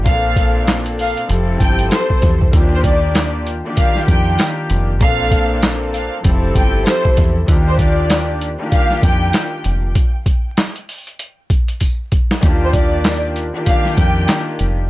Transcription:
0.04 1.13 A#1 loud
0.04 1.29 A#2 loud
0.04 1.29 A#3 medium
0.04 1.26 C4 medium
0.04 1.30 D4 medium
0.04 1.28 A4 loud
0.04 0.64 F5 loud
0.04 kick loud
0.04 closed hi-hat loud
0.36 kick medium
0.36 closed hi-hat medium
0.67 snare loud
0.67 clap medium
0.67 closed hi-hat medium
0.86 closed hi-hat medium
0.99 1.16 F5 medium
0.99 open hi-hat soft
1.17 closed hi-hat medium
1.27 1.58 F1 loud
1.27 2.44 F3 loud
1.27 2.44 C4 loud
1.27 2.45 E4 medium
1.27 2.45 G4 medium
1.27 2.45 A4 loud
1.27 closed hi-hat medium
1.60 1.88 G1 medium
1.60 1.89 G5 medium
1.60 kick loud
1.60 closed hi-hat medium
1.79 closed hi-hat medium
1.90 2.19 C5 medium
1.90 snare loud
1.90 clap medium
1.90 closed hi-hat loud
2.10 kick medium
2.22 2.51 E2 medium
2.22 kick medium
2.22 snare soft
2.22 closed hi-hat medium
2.41 kick medium
2.51 3.61 D#2 loud
2.51 3.53 D#3 loud
2.51 3.53 A#3 medium
2.51 3.54 D4 loud
2.51 3.54 F4 loud
2.51 3.54 G4 loud
2.51 kick loud
2.51 closed hi-hat loud
2.74 2.84 C5 medium
2.84 3.30 D5 medium
2.84 kick medium
2.84 closed hi-hat medium
3.15 snare loud
3.15 clap medium
3.15 closed hi-hat medium
3.15 tambourine medium
3.47 closed hi-hat medium
3.64 4.91 D#3 loud
3.64 4.92 A#3 loud
3.64 4.92 D4 medium
3.64 4.92 F4 loud
3.64 4.93 G4 loud
3.77 4.05 F5 medium
3.77 kick medium
3.77 closed hi-hat loud
3.96 snare soft
4.07 4.36 F2 medium
4.07 4.35 G5 medium
4.07 kick loud
4.07 closed hi-hat medium
4.38 snare loud
4.38 clap medium
4.38 closed hi-hat loud
4.38 tambourine medium
4.70 5.01 F1 medium
4.70 closed hi-hat medium
4.99 6.08 A#1 loud
4.99 6.24 A#2 loud
4.99 6.24 A#3 loud
4.99 6.21 C4 loud
4.99 6.25 D4 medium
4.99 6.23 A4 loud
4.99 5.59 F5 loud
4.99 kick loud
4.99 closed hi-hat loud
5.31 kick medium
5.31 closed hi-hat medium
5.62 snare loud
5.62 clap medium
5.62 closed hi-hat medium
5.62 tambourine medium
5.93 6.10 F5 medium
5.93 closed hi-hat medium
6.21 6.53 F1 loud
6.21 7.39 F3 loud
6.21 7.39 C4 loud
6.21 7.39 E4 loud
6.21 7.40 G4 loud
6.21 7.40 A4 loud
6.21 kick medium
6.21 closed hi-hat loud
6.55 6.83 G1 medium
6.55 6.83 G5 medium
6.55 kick loud
6.55 closed hi-hat medium
6.86 7.14 C5 medium
6.86 snare loud
6.86 clap loud
6.86 closed hi-hat loud
6.86 tambourine medium
7.05 kick medium
7.17 7.46 E2 medium
7.17 kick loud
7.17 snare soft
7.17 closed hi-hat medium
7.46 8.56 D#2 loud
7.46 8.48 D#3 loud
7.46 8.48 A#3 medium
7.46 8.49 D4 loud
7.46 8.49 F4 loud
7.46 8.49 G4 loud
7.46 kick loud
7.46 closed hi-hat loud
7.67 7.78 C5 medium
7.79 8.26 D5 medium
7.79 kick loud
7.79 closed hi-hat medium
8.10 snare loud
8.10 clap medium
8.10 closed hi-hat medium
8.10 tambourine medium
8.41 closed hi-hat medium
8.58 9.86 D#3 loud
8.58 9.86 A#3 loud
8.58 9.87 D4 loud
8.58 9.87 F4 medium
8.58 9.87 G4 loud
8.72 9.00 F5 medium
8.72 kick medium
8.72 closed hi-hat loud
8.90 snare soft
9.03 9.31 F2 medium
9.03 9.31 G5 medium
9.03 kick loud
9.03 closed hi-hat medium
9.33 snare loud
9.33 clap loud
9.33 closed hi-hat loud
9.33 tambourine medium
9.64 9.96 F1 medium
9.64 closed hi-hat medium
9.95 kick loud
9.95 closed hi-hat loud
10.26 kick medium
10.26 closed hi-hat medium
10.57 snare loud
10.57 clap medium
10.57 closed hi-hat medium
10.57 tambourine medium
10.76 closed hi-hat medium
10.89 open hi-hat soft
11.07 closed hi-hat medium
11.19 closed hi-hat loud
11.50 kick loud
11.50 closed hi-hat medium
11.68 closed hi-hat medium
11.80 kick medium
11.80 closed hi-hat loud
11.80 tambourine medium
12.12 kick medium
12.12 closed hi-hat medium
12.31 snare medium
12.41 13.50 D#2 loud
12.41 13.43 D#3 loud
12.41 13.43 A#3 medium
12.41 13.44 D4 loud
12.41 13.44 F4 loud
12.41 13.44 G4 loud
12.41 kick loud
12.41 closed hi-hat loud
12.64 12.74 C5 medium
12.73 13.20 D5 medium
12.73 kick medium
12.73 closed hi-hat medium
13.04 snare loud
13.04 clap loud
13.04 closed hi-hat medium
13.04 tambourine medium
13.36 closed hi-hat medium
13.53 14.81 D#3 loud
13.53 14.81 A#3 loud
13.53 14.82 D4 medium
13.53 14.82 F4 medium
13.53 14.82 G4 loud
13.66 13.95 F5 medium
13.66 kick medium
13.66 closed hi-hat loud
13.85 snare soft
13.96 14.25 F2 loud
13.96 14.25 G5 medium
13.96 kick loud
13.96 closed hi-hat medium
14.28 snare loud
14.28 clap medium
14.28 closed hi-hat loud
14.28 tambourine medium
14.59 14.89 F1 medium
14.59 closed hi-hat medium

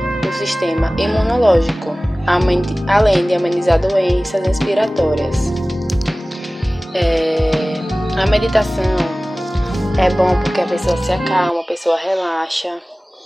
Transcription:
0.00 0.18 A#1 loud
0.00 0.90 C#3 medium
0.00 0.92 G#3 medium
0.00 0.93 A#3 medium
0.00 0.94 C4 medium
0.00 0.95 F4 medium
0.00 0.93 C5 medium
0.00 1.68 C5 loud
0.00 0.93 G#5 medium
0.00 0.91 A#5 medium
0.23 snare loud
0.78 0.93 A#1 medium
0.78 kick medium
0.90 2.35 D#3 medium
0.90 2.37 G3 medium
0.94 1.65 D#2 medium
0.94 2.38 A#3 medium
0.94 2.39 C#4 medium
0.94 2.39 E5 medium
0.94 5.30 G5 medium
0.94 2.39 D#6 medium
0.99 2.40 E4 medium
1.17 kick medium
1.55 kick medium
1.69 snare loud
2.04 2.38 G1 medium
2.04 kick medium
2.37 5.28 D#3 medium
2.37 5.29 G#3 medium
2.37 5.31 A#4 medium
2.37 5.30 A#5 medium
2.37 5.31 C6 medium
2.37 kick loud
2.37 closed hi-hat medium
2.42 3.10 G#1 loud
2.42 4.21 A#3 medium
2.42 4.22 C4 medium
2.46 4.23 G4 medium
2.64 closed hi-hat soft
2.77 closed hi-hat medium
3.00 kick medium
3.00 closed hi-hat medium
3.13 snare loud
3.13 closed hi-hat medium
3.38 closed hi-hat soft
3.52 closed hi-hat medium
3.70 3.85 G#1 medium
3.70 kick medium
3.70 closed hi-hat soft
3.90 closed hi-hat medium
4.09 kick medium
4.09 closed hi-hat soft
4.25 closed hi-hat medium
4.44 4.60 A#3 soft
4.44 4.60 D#4 medium
4.44 kick medium
4.44 closed hi-hat soft
4.60 4.80 C4 medium
4.60 4.80 G4 medium
4.60 snare loud
4.60 closed hi-hat medium
4.81 4.96 D#4 medium
4.81 4.96 G#4 medium
4.81 closed hi-hat soft
4.97 5.31 E1 medium
4.97 5.18 F4 soft
4.97 5.17 A#4 medium
4.97 closed hi-hat medium
5.17 5.53 G4 medium
5.17 5.53 C5 medium
5.17 closed hi-hat soft
5.31 6.03 F1 medium
5.31 7.48 D#3 medium
5.31 7.49 F#3 medium
5.31 8.23 A4 medium
5.31 8.23 F5 medium
5.31 8.23 F#5 medium
5.31 8.23 D#6 medium
5.31 kick loud
5.31 closed hi-hat medium
5.35 7.50 A3 medium
5.35 7.51 C4 medium
5.40 5.44 E4 medium
5.46 7.56 F4 medium
5.56 closed hi-hat medium
5.70 closed hi-hat medium
5.92 kick medium
5.92 closed hi-hat soft
6.06 snare medium
6.06 closed hi-hat medium
6.31 closed hi-hat soft
6.45 closed hi-hat medium
6.63 6.78 F1 medium
6.63 kick medium
6.63 closed hi-hat soft
6.82 closed hi-hat medium
7.02 kick medium
7.02 closed hi-hat soft
7.17 closed hi-hat medium
7.37 kick medium
7.37 closed hi-hat soft
7.52 8.26 D#3 medium
7.52 8.26 F#3 medium
7.52 8.27 A3 medium
7.52 8.27 C4 medium
7.52 snare loud
7.52 closed hi-hat medium
7.57 8.28 F3 medium
7.75 closed hi-hat soft
7.89 8.24 A1 medium
7.89 8.24 F#4 medium
7.89 closed hi-hat medium
8.10 closed hi-hat soft
8.21 9.67 C#3 medium
8.21 9.68 G#3 medium
8.26 8.96 A#1 medium
8.26 9.70 A#3 medium
8.26 9.71 C4 medium
8.26 8.60 F4 medium
8.26 9.71 A#4 medium
8.26 9.71 C5 medium
8.26 9.71 G#5 medium
8.26 9.71 C6 medium
8.26 kick loud
8.26 closed hi-hat medium
8.31 9.72 F4 medium
8.49 closed hi-hat medium
8.62 9.32 D#4 medium
8.62 closed hi-hat medium
8.84 kick medium
8.84 closed hi-hat medium
8.98 snare loud
8.98 closed hi-hat medium
9.23 closed hi-hat soft
9.36 9.74 F4 medium
9.36 closed hi-hat medium
9.55 9.70 A#1 medium
9.55 kick medium
9.55 closed hi-hat soft
9.69 11.14 F3 medium
9.69 11.15 G#3 medium
9.69 11.17 G#4 medium
9.69 10.82 G#4 loud
9.69 11.17 F5 medium
9.69 11.17 G5 medium
9.69 11.17 B5 medium
9.73 10.42 G1 medium
9.73 11.17 B3 medium
9.73 11.18 D4 medium
9.73 closed hi-hat medium
9.78 11.19 G3 medium
9.94 kick medium
9.94 closed hi-hat soft
10.10 closed hi-hat medium
10.29 kick medium
10.29 closed hi-hat soft
10.45 snare loud
10.45 closed hi-hat medium
10.68 closed hi-hat soft
10.82 11.16 B1 medium
10.82 11.17 B4 loud
10.82 closed hi-hat medium
11.02 closed hi-hat soft
11.15 11.50 D#3 medium
11.15 11.50 A#3 medium
11.15 11.50 C5 loud
11.20 11.50 A#3 medium
11.20 11.50 C4 medium
11.20 11.50 D4 medium
11.20 11.50 C5 medium
11.20 11.50 D5 medium
11.20 11.50 C6 medium
11.25 11.50 G4 medium

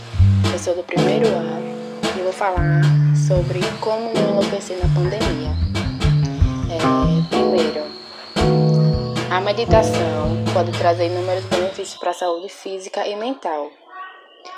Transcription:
0.00 0.14 A#2 medium
0.18 0.43 G2 medium
0.44 snare medium
0.96 1.97 D3 medium
0.96 1.97 F3 medium
0.96 1.97 A3 soft
0.96 1.97 B3 medium
0.96 1.98 F4 medium
0.96 snare soft
1.23 brush sweep soft
1.23 snare soft
2.03 snare medium
2.57 3.31 D3 medium
2.82 brush sweep soft
2.82 snare soft
3.36 3.51 B2 medium
3.61 snare medium
4.14 4.38 E3 soft
4.14 4.38 G3 soft
4.14 4.39 A3 soft
4.14 4.39 C4 soft
4.14 4.39 G4 medium
4.14 snare soft
4.41 brush sweep soft
4.41 snare soft
4.83 5.04 D3 medium
5.04 5.19 B2 medium
5.20 snare medium
5.25 5.45 C3 medium
5.45 5.61 E2 medium
5.62 5.80 G2 medium
5.74 snare soft
5.83 5.98 C3 medium
6.00 6.22 D3 medium
6.00 brush sweep soft
6.00 snare soft
6.22 6.40 C#3 medium
6.41 6.59 C3 medium
6.63 6.83 A#2 medium
6.79 7.01 C3 medium
6.79 snare medium
7.02 7.19 E3 medium
7.31 7.57 A3 soft
7.31 7.57 B3 soft
7.31 7.57 D#4 soft
7.31 7.56 F4 medium
7.31 7.57 F#4 medium
7.31 snare soft
7.57 brush sweep soft
7.57 snare soft
8.36 8.87 D#3 medium
8.36 8.85 A3 soft
8.36 8.85 B3 soft
8.36 8.84 F4 medium
8.36 snare medium
8.40 8.85 D#4 soft
8.40 8.86 F#4 medium
8.93 9.66 B2 medium
9.16 brush sweep soft
9.16 snare soft
9.68 10.19 A2 medium
9.68 9.92 F3 medium
9.68 9.92 A3 soft
9.68 9.92 B3 soft
9.68 9.93 D#4 soft
9.68 9.93 F4 medium
9.93 snare medium
10.23 11.40 A2 medium
10.46 snare soft
10.73 brush sweep soft
10.73 snare soft
11.51 snare medium

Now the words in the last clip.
Eu sou do primeiro A e vou falar sobre como não enlouquecer na pandemia. É, primeiro, a meditação pode trazer inúmeros benefícios para a saúde física e mental.